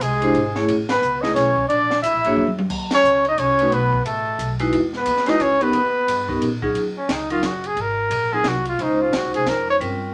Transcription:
0.00 upright bass C2, trombone G#3, trumpet G#4, kick, hi-hat pedal, ride
0.22 vibraphone G#3 D4 E4 G4 C5, ride
0.34 upright bass G#1, kick, ride
0.55 vibraphone A3 C#4 E4 G#4 C#5, snare
0.68 upright bass A1, kick, ride
0.89 trombone B3, trumpet B4, snare, ride
1.02 upright bass C#2, hi-hat pedal
1.21 vibraphone A3 C#4 E4 G#4 B4, trombone D#4, trumpet D#5, snare
1.34 upright bass B1, trombone C#4, trumpet C#5, kick, snare, hi-hat pedal, ride
1.56 kick
1.68 upright bass A#1, trombone D4, trumpet D5, kick, ride
1.91 snare
2.02 upright bass D2, trombone E4, trumpet E5, kick, hi-hat pedal, ride
2.14 upright bass A#1
2.24 upright bass G#1, vibraphone A#3 D4 F#4 G#4 C#5, ride
2.37 upright bass E2, mid tom
2.47 mid tom
2.59 mid tom
2.70 upright bass D#2, kick, crash
2.91 trombone C#4, trumpet C#5, snare, ride
3.03 upright bass C#2, hi-hat pedal
3.25 trombone D#4, trumpet D#5, ride
3.38 upright bass C2, trombone C#4, trumpet C#5, kick, hi-hat pedal, ride
3.59 vibraphone A3 C#4 D#4 F#4 B4, ride
3.71 upright bass B1, trombone B3, trumpet B4, kick, ride
3.93 kick
4.05 upright bass A1, trombone A3, trumpet A4, kick, ride
4.39 upright bass B1, kick, hi-hat pedal, ride
4.59 vibraphone G#3 D#4 E4 F#4 B4, ride
4.72 upright bass E2, kick, ride
4.93 trombone B3, trumpet B4, snare
5.06 upright bass D#2, kick, hi-hat pedal, ride
5.17 snare
5.26 vibraphone G#3 D#4 E4 F#4 B4, trombone D#4, trumpet D#5, snare, ride
5.39 upright bass C#2, trombone C#4, trumpet C#5, kick, hi-hat pedal, ride
5.60 vibraphone B3 C#4 D#4 G4 A#4, trombone B3, trumpet B4, ride
5.73 upright bass D#2, kick, ride
6.08 upright bass G2, kick, hi-hat pedal, ride
6.28 vibraphone B3 C#4 D#4 G4 A#4, kick
6.41 upright bass A#2, kick, ride
6.62 vibraphone F#3 C#4 D#4 F4 G#4, kick
6.75 upright bass D#2, kick, ride
6.98 trumpet C#4
7.09 upright bass C#2, trumpet D#4, kick, snare, hi-hat pedal, ride
7.30 vibraphone F#3 C#4 D#4 F4 A#4, trumpet F4, ride
7.43 upright bass F#1, trumpet F#4, kick, snare, hi-hat pedal, ride
7.64 trumpet G#4, ride
7.76 upright bass G#1, kick, ride
7.81 trumpet A#4
8.10 upright bass A#1, kick, ride
8.32 vibraphone F#3 C4 D#4 F4 A#4, trumpet G#4
8.44 upright bass C2, kick, snare, hi-hat pedal, ride
8.48 trumpet F#4
8.65 trumpet F4, ride
8.79 upright bass C#2, vibraphone G#3 C#4 D#4 F4 C5, trumpet D#4, kick, ride
9.02 trumpet F4
9.13 upright bass D#2, trumpet F#4, kick, snare, hi-hat pedal, ride
9.24 upright bass C#2
9.34 upright bass C2, trumpet G#4, ride
9.46 upright bass F2, trumpet A#4, kick, snare, hi-hat pedal, ride
9.70 trumpet C#5
9.80 upright bass G2, vibraphone G3 C4 C#4 F4 A#4, kick, ride

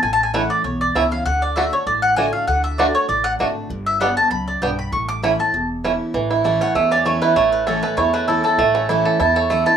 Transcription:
0.03 upright bass A1, steel-string acoustic guitar A2, mandolin G#5
0.13 mandolin A5
0.23 mandolin G#5
0.33 steel-string acoustic guitar E3 A3 C#4 E4, five-string banjo A3 C#4 E4, mandolin F#5
0.50 mandolin D5
0.64 upright bass B1, steel-string acoustic guitar E2, mandolin C#5
0.81 mandolin D5
0.95 upright bass C#2, steel-string acoustic guitar E3 A3 C#4 E4, five-string banjo A3 C#4 E4, mandolin E5
1.11 steel-string acoustic guitar C#4 E4, mandolin F5
1.25 upright bass D2, steel-string acoustic guitar D3, mandolin F#5
1.42 mandolin D5
1.56 steel-string acoustic guitar D3 A3 D4 F#4, five-string banjo A3 D4 F#4, mandolin E5
1.72 steel-string acoustic guitar D4 F#4, mandolin C#5
1.86 upright bass A1, steel-string acoustic guitar A2, mandolin D5
2.02 mandolin F#5
2.16 steel-string acoustic guitar D3 A3 D4 F#4, five-string banjo A3 D4 F#4, mandolin G#5
2.33 steel-string acoustic guitar D4 F#4, mandolin F5
2.47 upright bass D2, steel-string acoustic guitar D3, mandolin F#5
2.64 mandolin E5
2.78 steel-string acoustic guitar D3 A3 D4 F#4, five-string banjo A3 D4 F#4, mandolin D5
2.95 mandolin C#5
3.09 upright bass A1, steel-string acoustic guitar A2, mandolin D5
3.24 mandolin F#5
3.39 upright bass G#1, steel-string acoustic guitar D3 A3 D4 F#4, five-string banjo A3 D4 F#4
3.70 upright bass G1, steel-string acoustic guitar G2
3.86 mandolin E5
4.00 steel-string acoustic guitar D3 G3 B3 G4, five-string banjo B3 D4 G4, mandolin F#5
4.17 steel-string acoustic guitar B3 G4, mandolin A5
4.31 upright bass C#2, steel-string acoustic guitar F#2, mandolin B5
4.48 mandolin D5
4.62 upright bass B1, steel-string acoustic guitar G2, five-string banjo B3 D4 G4, mandolin G5
4.79 mandolin B5
4.92 upright bass A1, steel-string acoustic guitar A2, mandolin C#6
5.08 mandolin D6
5.23 steel-string acoustic guitar E3 A3 C#4 E4, five-string banjo A3 C#4 E4, mandolin B5
5.39 steel-string acoustic guitar C#4 E4, mandolin A5
5.53 upright bass E1, steel-string acoustic guitar E2
5.84 steel-string acoustic guitar E3 A3 C#4 E4, five-string banjo A3 C#4 E4
6.14 upright bass A1, steel-string acoustic guitar A2, five-string banjo E3
6.31 five-string banjo E4
6.44 steel-string acoustic guitar E3 A3 C#4 E4, five-string banjo A3
6.61 five-string banjo C#4, steel-string acoustic guitar C#4 E4, mandolin F#5
6.75 upright bass E2, steel-string acoustic guitar E2, five-string banjo A3, mandolin E5
6.91 five-string banjo C#4, mandolin D5
7.05 steel-string acoustic guitar E3 A3 C#4 E4, five-string banjo A3, mandolin C#5
7.22 five-string banjo E4, mandolin B4
7.36 upright bass A1, steel-string acoustic guitar A2, five-string banjo A3, mandolin C#5
7.52 mandolin B4
7.67 steel-string acoustic guitar E3 A3 C#4 E4, five-string banjo C#4, mandolin A4
7.83 steel-string acoustic guitar C#4 E4, five-string banjo A4, mandolin B4
7.97 upright bass E2, steel-string acoustic guitar E2, five-string banjo E4, mandolin C#5
8.14 five-string banjo A3, mandolin B4
8.28 steel-string acoustic guitar E3 A3 C#4 E4, five-string banjo E4, mandolin A4
8.44 steel-string acoustic guitar C#4 E4, mandolin A4, five-string banjo A4
8.58 upright bass A1, steel-string acoustic guitar A2, five-string banjo A3
8.75 five-string banjo C#4
8.89 steel-string acoustic guitar E3 A3 C#4 E4, five-string banjo E4
9.05 five-string banjo A4
9.20 upright bass E2, steel-string acoustic guitar E2, five-string banjo E4, mandolin A5
9.36 five-string banjo A4, mandolin C#5
9.50 steel-string acoustic guitar E3 A3 C#4 E4, five-string banjo A3, mandolin E5
9.66 steel-string acoustic guitar C#4 E4, five-string banjo E4, mandolin A5

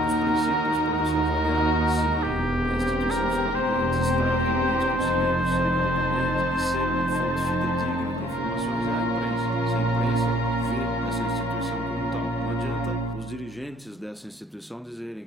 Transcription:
Already playing: double bass section D#2, cello section D#2, oboe A#4
0.10 viola section D#4, violin section F#4 A#5
0.93 double bass section D#2, cello section D#2, oboe A#4
1.35 viola section D#4, violin section F#4 A#5
2.23 double bass section E1, cello section E2, oboe G4
2.67 viola section C4, violin section G4 A#5
3.11 oboe A#4
3.55 double bass section E1, cello section E2, oboe C5
4.03 viola section C4, violin section G4 A#5
4.99 double bass section F1, cello section F2, viola section C4, violin section D#4 A5
5.48 viola section C4, violin section D#4 A5
6.54 double bass section F1, cello section F2
7.11 viola section C4, violin section D#4 A5
8.28 double bass section A#1, cello section A#2, viola section C#4, violin section F4 A#5, oboe A#4

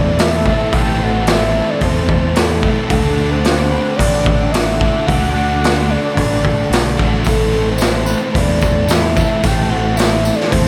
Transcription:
Already playing: picked electric bass E2, distorted electric guitar A2 E3 A3, overdriven electric guitar A2 E3 A3 C4 E4, clean electric guitar A3 C4 E4 B4, analog synth pad A4 A5, soft synth lead D5
0.17 distorted electric guitar A2 E3 A3, clean electric guitar E4, soft synth lead E5, snare, open hi-hat
0.44 overdriven electric guitar A2 E3 A3 C4 E4, distorted electric guitar E3 A3, clean electric guitar A3, kick
0.70 picked electric bass A1, distorted electric guitar A2 E3 A3, overdriven electric guitar A2 E3 A3 C4 E4, clean electric guitar A3, soft synth lead G5, kick, open hi-hat
0.99 distorted electric guitar E3 A3, clean electric guitar C4, soft synth lead F#5
1.25 distorted electric guitar A2 E3 A3, clean electric guitar E4, snare, open hi-hat
1.30 soft synth lead E5
1.53 distorted electric guitar E3 A3
1.70 soft synth lead D5
1.79 picked electric bass E2, distorted electric guitar A2 E3 A3, clean electric guitar C4, kick, open hi-hat
1.84 soft synth lead C5
2.08 distorted electric guitar E3 A3, clean electric guitar A3, kick
2.35 distorted electric guitar A2 E3 A3, clean electric guitar E4, soft synth lead A4, snare, open hi-hat
2.62 overdriven electric guitar A2 A3 C4 E4, distorted electric guitar E3 A3, clean electric guitar A3, kick
2.66 overdriven electric guitar E3
2.89 picked electric bass D2, distorted electric guitar D3 A3 D4, overdriven electric guitar D3 A3 D4 F#4, clean electric guitar A3, soft synth lead A4, analog synth pad A4 F#5 D6, kick, open hi-hat
3.17 distorted electric guitar A3 D4, clean electric guitar D4
3.31 soft synth lead C5
3.43 distorted electric guitar D3 A3 D4, clean electric guitar F#4, soft synth lead C5, snare, open hi-hat
3.71 distorted electric guitar A3 D4, clean electric guitar B4
3.96 picked electric bass A1, distorted electric guitar D3 A3 D4, clean electric guitar D4, soft synth lead D5, kick
4.00 open hi-hat
4.26 clean electric guitar A3, distorted electric guitar A3 D4, kick
4.52 distorted electric guitar D3 A3 D4, clean electric guitar F#4, soft synth lead E5, snare, open hi-hat
4.79 overdriven electric guitar D3 A3 D4 F#4, clean electric guitar A3, distorted electric guitar A3 D4, kick
5.06 picked electric bass D2, distorted electric guitar D3 A3 D4, overdriven electric guitar D3 A3 D4 F#4, clean electric guitar A3, soft synth lead F#5, kick, open hi-hat
5.34 distorted electric guitar A3 D4, clean electric guitar D4, soft synth lead F#5
5.60 distorted electric guitar D3 A3 D4, clean electric guitar F#4, open hi-hat
5.65 snare
5.88 distorted electric guitar A3 D4, clean electric guitar B4, soft synth lead D5
6.14 picked electric bass A1, distorted electric guitar D3 A3 D4, clean electric guitar D4, soft synth lead D5, kick, open hi-hat
6.43 clean electric guitar A3, distorted electric guitar A3 D4, kick
6.69 picked electric bass B1, distorted electric guitar D3 A3 D4, clean electric guitar F#4, open hi-hat
6.74 snare
6.97 picked electric bass A1, overdriven electric guitar D3 A3 D4 F#4, clean electric guitar A3, distorted electric guitar A3 D4, kick
7.24 picked electric bass A1, distorted electric guitar A2 E3 A3, overdriven electric guitar A2 E3 A3 C4 E4, clean electric guitar A3, soft synth lead A4, analog synth pad A5, kick, open hi-hat, tambourine
7.53 distorted electric guitar E3 A3, clean electric guitar C4, tambourine
7.70 soft synth lead C5
7.78 distorted electric guitar A2 E3 A3, clean electric guitar E4, snare, open hi-hat, tambourine
7.84 soft synth lead C5
8.06 distorted electric guitar E3 A3, clean electric guitar B4, tambourine
8.33 picked electric bass E2, distorted electric guitar A2 E3 A3, clean electric guitar C4, kick, open hi-hat, tambourine
8.38 soft synth lead D5
8.61 distorted electric guitar E3 A3, clean electric guitar A3, kick, tambourine
8.88 distorted electric guitar A2 E3 A3, clean electric guitar E4, soft synth lead E5, snare, open hi-hat, tambourine
9.14 distorted electric guitar E3 A3, overdriven electric guitar E3 A3 C4 E4, clean electric guitar A3, kick, tambourine
9.18 overdriven electric guitar A2
9.42 picked electric bass A1, distorted electric guitar A2 E3 A3, overdriven electric guitar A2 E3 A3 C4 E4, clean electric guitar A3, soft synth lead G5, kick, open hi-hat, tambourine
9.68 distorted electric guitar E3 A3, clean electric guitar C4, soft synth lead F#5
9.95 distorted electric guitar A2 E3 A3, clean electric guitar E4, soft synth lead E5, open hi-hat, tambourine
10.00 snare
10.23 distorted electric guitar E3 A3, tambourine
10.35 soft synth lead D5
10.40 snare
10.51 picked electric bass E2, distorted electric guitar A2 E3 A3, clean electric guitar C4, soft synth lead C5, kick, open hi-hat, tambourine

